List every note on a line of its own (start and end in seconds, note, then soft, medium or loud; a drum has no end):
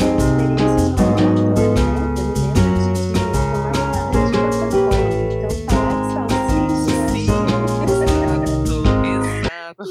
0.00 0.15 F2 medium
0.00 0.17 F3 medium
0.00 0.56 C4 medium
0.00 0.56 D#4 medium
0.00 0.56 G#4 medium
0.00 shaker medium
0.18 0.74 C2 medium
0.18 0.96 C3 medium
0.18 kick medium
0.18 closed hi-hat soft
0.18 shaker medium
0.38 closed hi-hat soft
0.38 shaker soft
0.57 0.85 C4 soft
0.57 0.86 D#4 medium
0.57 0.85 G#4 medium
0.57 cross-stick medium
0.57 closed hi-hat soft
0.77 0.96 F2 medium
0.77 kick soft
0.77 closed hi-hat soft
0.77 shaker medium
0.97 1.15 G#2 medium
0.97 1.75 G#2 medium
0.97 1.10 F#3 medium
0.97 1.10 B3 medium
0.97 1.10 D#4 medium
0.97 kick medium
0.97 closed hi-hat soft
0.97 shaker medium
1.17 1.72 G#2 medium
1.17 1.54 F#3 medium
1.17 1.54 B3 medium
1.17 1.54 D#4 medium
1.17 cross-stick medium
1.17 closed hi-hat soft
1.17 shaker soft
1.36 closed hi-hat soft
1.56 2.32 B3 soft
1.56 2.32 F4 medium
1.56 2.32 A4 medium
1.56 kick soft
1.56 closed hi-hat soft
1.56 shaker medium
1.76 2.31 C#2 medium
1.76 2.53 C#3 medium
1.76 kick medium
1.76 cross-stick medium
1.76 closed hi-hat soft
1.76 shaker medium
1.96 closed hi-hat soft
1.96 shaker soft
2.16 closed hi-hat soft
2.16 shaker soft
2.35 2.53 C#2 medium
2.35 kick soft
2.35 closed hi-hat soft
2.35 shaker medium
2.55 2.73 F#2 medium
2.55 3.32 F#3 medium
2.55 2.94 C#4 medium
2.55 2.95 F4 medium
2.55 2.95 A#4 medium
2.55 kick medium
2.55 cross-stick medium
2.55 closed hi-hat soft
2.55 shaker medium
2.75 3.30 F#2 medium
2.75 closed hi-hat soft
2.75 shaker soft
2.95 closed hi-hat soft
2.95 shaker medium
3.14 3.70 C#4 medium
3.14 3.71 F4 medium
3.14 3.70 A#4 medium
3.14 kick soft
3.14 cross-stick medium
3.14 closed hi-hat soft
3.14 shaker medium
3.34 3.89 C#2 medium
3.34 4.10 C#3 medium
3.34 kick medium
3.34 closed hi-hat soft
3.34 shaker medium
3.54 closed hi-hat soft
3.54 shaker soft
3.73 4.11 C#4 medium
3.73 4.11 F4 medium
3.73 4.11 A#4 medium
3.73 cross-stick medium
3.73 closed hi-hat soft
3.73 shaker soft
3.93 4.11 F#2 medium
3.93 kick soft
3.93 closed hi-hat soft
3.93 shaker medium
4.13 4.31 A#1 medium
4.13 4.90 A#3 medium
4.13 4.24 C#4 medium
4.13 4.24 G#4 medium
4.13 4.25 C5 medium
4.13 kick medium
4.13 closed hi-hat soft
4.13 shaker medium
4.33 4.87 A#1 medium
4.33 4.69 C#4 medium
4.33 4.69 G#4 medium
4.33 4.69 C5 medium
4.33 cross-stick medium
4.33 closed hi-hat soft
4.33 shaker soft
4.52 closed hi-hat soft
4.52 shaker soft
4.71 5.47 C#4 medium
4.71 5.47 G4 medium
4.71 5.48 B4 medium
4.71 kick soft
4.71 closed hi-hat soft
4.71 shaker medium
4.91 5.46 A1 medium
4.91 5.69 A3 medium
4.91 kick medium
4.91 cross-stick medium
4.91 closed hi-hat soft
4.91 shaker medium
5.11 closed hi-hat soft
5.11 shaker soft
5.30 closed hi-hat soft
5.50 5.68 D#2 medium
5.50 kick soft
5.50 closed hi-hat soft
5.50 shaker medium
5.69 5.88 G#1 medium
5.69 6.47 G#3 medium
5.69 6.26 C4 medium
5.69 6.26 F4 medium
5.69 6.27 A#4 medium
5.69 kick medium
5.69 cross-stick medium
5.69 closed hi-hat soft
5.69 shaker medium
5.90 6.45 G#1 medium
5.90 closed hi-hat soft
5.90 shaker soft
6.09 closed hi-hat soft
6.29 6.85 C4 medium
6.29 6.85 F4 medium
6.29 6.85 A#4 medium
6.29 kick soft
6.29 cross-stick medium
6.29 closed hi-hat soft
6.29 shaker medium
6.48 7.03 D#2 medium
6.48 7.25 D#3 medium
6.48 kick medium
6.48 closed hi-hat soft
6.48 shaker medium
6.69 closed hi-hat soft
6.69 shaker soft
6.87 7.14 C4 medium
6.87 7.14 F4 soft
6.87 7.14 A#4 medium
6.87 cross-stick medium
6.87 closed hi-hat soft
6.87 shaker medium
7.08 7.26 G#1 medium
7.08 kick soft
7.08 closed hi-hat soft
7.08 shaker medium
7.27 7.45 A#1 medium
7.27 8.04 A#2 medium
7.27 7.44 G#3 medium
7.27 7.44 C#4 medium
7.27 7.45 F4 medium
7.27 kick medium
7.27 closed hi-hat soft
7.27 shaker medium
7.47 8.02 A#1 medium
7.47 7.83 G#3 medium
7.47 7.84 C#4 medium
7.47 7.84 F4 medium
7.47 cross-stick medium
7.47 closed hi-hat soft
7.47 shaker soft
7.67 closed hi-hat soft
7.67 shaker medium
7.87 8.62 C#4 medium
7.87 8.62 G4 medium
7.87 8.62 A#4 medium
7.87 kick soft
7.87 closed hi-hat soft
7.87 shaker medium
8.07 8.24 D#2 medium
8.07 8.83 D#3 medium
8.07 kick medium
8.07 cross-stick medium
8.07 closed hi-hat soft
8.07 shaker medium
8.26 8.44 C#2 medium
8.26 closed hi-hat soft
8.26 shaker soft
8.46 8.63 C2 medium
8.46 closed hi-hat soft
8.46 shaker medium
8.65 8.83 A#1 medium
8.65 kick soft
8.65 closed hi-hat soft
8.65 shaker medium
8.85 9.03 G#1 medium
8.85 9.49 G#3 medium
8.85 9.24 C4 soft
8.85 9.24 F4 medium
8.85 9.24 A#4 medium
8.85 kick medium
8.85 cross-stick medium
8.85 closed hi-hat soft
9.05 9.49 G#1 medium
9.05 closed hi-hat soft
9.24 closed hi-hat soft
9.43 9.49 C4 medium
9.43 9.49 F4 medium
9.43 kick soft
9.43 cross-stick medium
9.43 closed hi-hat soft